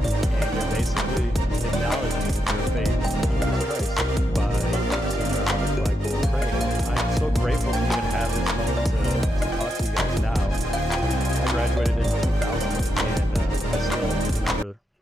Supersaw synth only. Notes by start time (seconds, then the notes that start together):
Already playing: G#3 D#4 A#4 C5 D5 A#5
0.23 G#3 D#4 A#4 C5 D5 G5
0.52 G#3 D#4 A#4 C5 D5 G5
0.79 G#3 D5
1.08 G#3 D#4 A#4 C5 D5 G5
1.36 G#3 D#4 A#4 C5 D5 A#5
1.73 G#3 D#4 A#4 C5 D5 G5
2.02 G#3 D#4 A#4 C5 D5 G5
2.29 G#3 D#4 A#4 C5 D5 G5
2.58 G#3 D#4 A#4 C5 D5 G5
2.86 G#3 D#4 A#4 C5 D5 A#5
3.23 C4 G4 A#4 D#5 F5
3.52 C4 G4 A#4 D5 D#5 F5
3.79 C4 G4 A#4 D5 D#5 F5
4.08 C4 G4 A#4 D5 D#5 F5
4.35 C4 G4 A#4 D5 D#5 A#5
4.73 C4 G4 A#4 D5 D#5 F5
5.02 C4 G4 A#4 D5 D#5 F5
5.29 C4 G4 A#4 D5 D#5 F5
5.58 C4 G4 A#4 D5 D#5 F5
5.85 C4 G4 A#4 D5 D#5 A#5
6.23 A#3 A#4 C5 D5 G#5
6.52 A#3 A#4 C5 D5 G#5
6.79 A#3 A#4 C5 D5
7.08 A#3 A#4 C5 D5 G#5
7.35 A#3 A#4 C5 D5 C6
7.73 A#3 A#4 C5 D5 G#5
8.02 A#3 A#4 C5 D5 G#5
8.29 A#3 A#4 C5 D5 G#5
8.58 A#3 A#4 C5 D5 G#5
8.67 A#3 A#4 C5 D5 A#5
8.85 A#3 A#4 C5 A#5
9.14 A#3 A#4 C5 D5 G5
9.23 F4 C5 D#5 G5 G#5
9.52 F4 C5 D#5 G5 G#5
9.79 F4 C5 G5 G#5
10.08 F4 C5 D#5 G5 G#5
10.36 F4 C5 D#5 G5 G#5
10.73 F4 C5 D#5 G5 G#5
11.02 F4 C5 D#5 G5 G#5
11.29 F4 C5 D#5 G5 G#5
11.58 F4 C5 D#5 G5 G#5
11.86 G#3 D#4 A#4 C5 D5 A#5
12.23 G#3 D#4 A#4 C5 D5 G5
12.52 G#3 D#4 A#4 C5 D5 G5
12.79 G#3 D#4 A#4 C5 D5 G5
13.08 G#3 D#4 A#4 C5 D5 G5
13.35 G#3 D#4 A#4 C5 D5 A#5
13.73 G#3 D#4 A#4 C5 D5 G5
14.02 G#3 D#4 A#4 C5 D5 G5
14.29 G#3 D#4 G5
14.58 G#3 D#4 A#4 C5 D5 G5